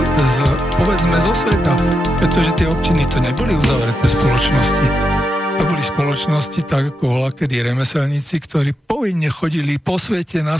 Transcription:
Already playing: detuned saw bass F1, analog synth pad F3 C4 D#4 A4
0.06 closed hi-hat
0.19 detuned saw bass F1, closed hi-hat
0.32 closed hi-hat
0.45 detuned saw bass F1, kick, closed hi-hat
0.59 closed hi-hat
0.72 detuned saw bass F1, closed hi-hat
0.85 closed hi-hat
0.99 detuned saw bass F1, closed hi-hat
1.12 closed hi-hat
1.25 detuned saw bass F1, closed hi-hat
1.52 detuned saw bass F1, tine electric piano F3 D#4 F4 C5, kick, closed hi-hat
1.65 closed hi-hat
1.78 detuned saw bass F1, closed hi-hat
1.91 tine electric piano F3 D#4 F4 A4, closed hi-hat
2.05 detuned saw bass F1, closed hi-hat
2.18 closed hi-hat
2.31 detuned saw bass F1, closed hi-hat
2.45 closed hi-hat
2.58 detuned saw bass F1, kick, closed hi-hat
2.71 closed hi-hat
2.84 detuned saw bass F1, closed hi-hat
2.98 closed hi-hat
3.11 detuned saw bass F1, closed hi-hat
3.24 closed hi-hat
3.37 detuned saw bass F1, closed hi-hat
3.51 closed hi-hat
3.64 detuned saw bass G1, analog synth pad G3 G4 A#4 D5, tine electric piano D4 G4 A#4, kick, snare
4.04 detuned saw bass G1, tine electric piano D4 G4 A#4, kick, crash

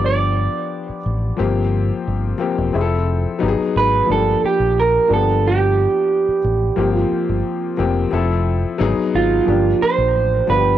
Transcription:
Already playing: fingered electric bass G1, grand piano F3 B3 D4 G4
0.06 clean electric guitar D5
0.89 muted fingered electric bass stroke
1.06 fingered electric bass A1
1.37 fingered electric bass G1, grand piano F3 A#3 C4 G4
1.54 clean electric guitar C5
2.08 fingered electric bass G1
2.38 grand piano F3 A#3 C4 G4
2.58 fingered electric bass E1
2.72 fingered electric bass F1, grand piano F3 C4 E4 G#4
2.81 grand piano A4
3.39 fingered electric bass G#1, grand piano F#3 B3 D#4 G4
3.48 grand piano G#4
3.76 fingered electric bass G#1, clean electric guitar B4
4.06 fingered electric bass G1, grand piano F3 A3 D4 G4
4.12 grand piano A#3, clean electric guitar A4
4.44 clean electric guitar G4, muted fingered electric bass stroke
4.60 fingered electric bass A#1
4.80 clean electric guitar A#4
5.08 fingered electric bass G1, grand piano F3 A#3 D4 G4
5.14 grand piano B3, clean electric guitar A4
5.48 clean electric guitar G4
6.28 muted fingered electric bass stroke
6.44 fingered electric bass A1
6.76 fingered electric bass G1, grand piano F3 A#3 C4 G4
6.96 clean electric guitar F4
7.12 muted fingered electric bass stroke
7.29 fingered electric bass G1
7.77 fingered electric bass F1, grand piano F3 A#3 C4 G4
8.11 fingered electric bass F1, grand piano F3 C4 E4 A4
8.78 fingered electric bass G#1, grand piano F#3 B3 D#4 G#4
9.14 fingered electric bass G#1, clean electric guitar F4
9.46 fingered electric bass G1, grand piano F3 A#3 D4 G4
9.82 clean electric guitar C5, muted fingered electric bass stroke
9.98 fingered electric bass A#1
10.15 fingered electric bass A1
10.47 fingered electric bass G1, grand piano F3 B3 D4 F4, clean electric guitar B4
10.56 grand piano G4

